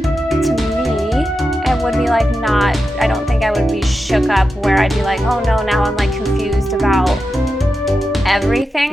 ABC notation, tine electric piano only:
X:1
M:4/4
L:1/8
Q:1/4=111
K:G
V:1 name="Tine electric piano"
z [DEF] z [DEF] z [DEF] z [DEF] | z [B,DF] z [B,DF] z [B,DE] z [B,DF] | z [B,DG] z [B,DG] z [B,DG] z [B,DG] | z [CDE] z [CDE] z [B,DG] z [B,DG] |]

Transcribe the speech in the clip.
To me, it would be like not. I don't think I would be shook up where I'd be like, oh no, now I'm like confused about everything.